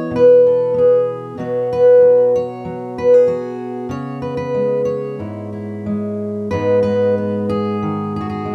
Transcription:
Already playing: E3 B3 E4 C#5
0.11 B2
0.16 B4
0.47 A4
0.74 B3
0.78 G#4
1.38 B2 F#3 B3 F#4 C#5
1.73 B4
2.01 F#3
2.36 C#5
2.65 F#3
2.98 B4
3.14 G#4
3.27 F#3 F#4
3.89 C#3 C#5
4.22 B4
4.37 B4
4.54 G#3
4.85 C#5
5.19 G#2 E4
5.53 E4
5.86 G#3
6.51 G#2 G#3 B3 D#4 B4
6.83 G#3 B4
7.18 B3
7.49 G#4
7.83 D#3
8.16 G#4
8.21 F#4
8.30 G#4
8.45 G#3

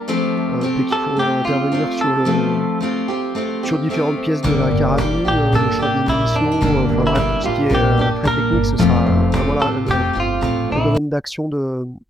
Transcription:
Already playing: A#3 D4 G4
0.08 F3 A3 C4 F4 G4
0.37 A3
0.61 A3 C4 F4 G4
0.90 C4 F4 G4 A4
1.17 A3 C4 F4 G4
1.44 C4 F4 G4
1.72 A3 C4 F4 G4
2.00 C4 A4
2.25 F3 A3 C4 F4 G4
2.54 A3
2.81 A3 C4 F4 G4
3.08 C4 F4 G4
3.35 A3 C4 F4 G4
3.63 C4 F4 G4
3.90 A3 C4 F4 G4
4.17 C4
4.43 G1 G2 D3 G3 A#3 D4 G4, cajon bass
4.71 G1 A#3
4.98 G3 A#3 D4 G4, cajon bass, cajon slap
5.25 A#1 G3 A#3 D4 G4
5.52 G1 G3 A#3 D4 G4 A4, cajon bass
5.79 A1 G3 A#3 D4 G4
6.06 A#1 G3 A#3 D4 E4 G4, cajon bass, cajon slap
6.34 F1 C4 D4
6.51 D4
6.61 G1 G2 D3 G3 A#3 D4 G4, cajon bass
6.89 G1 A#3
7.07 E4
7.15 G3 A#3 D4 G4, cajon bass, cajon slap
7.43 A1 G3 A#3 D4 F4 G4
7.70 A#1 G3 A#3 D4 G4, cajon bass
7.75 G4
7.97 G1 G3 A#3 D4 G4
8.02 G4
8.24 A#1 G3 A#3 D4 G4 A#4, cajon bass, cajon slap
8.52 G1 D4
8.78 F1 F3 A3 C4 F4 G4, cajon bass
9.06 F1 A3
9.32 A3 C4 F4 G4, cajon bass, cajon slap
9.60 A1 C4 F4 G4 A4
9.86 F1 A3 C4 F4 G4, cajon bass
9.91 G4
10.13 G1 C4 F4 G4
10.20 F4
10.41 A1 A3 C4 F4 G4, cajon bass, cajon slap
10.70 A#1 C4 E4

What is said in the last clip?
Euh, dès qu'il faut intervenir sur le sur différentes pièces de la carabine, euh, le choix des munitions, euh, enfin bref, tout ce qui est très technique, ce sera vraiment le, le, domaine d'action de,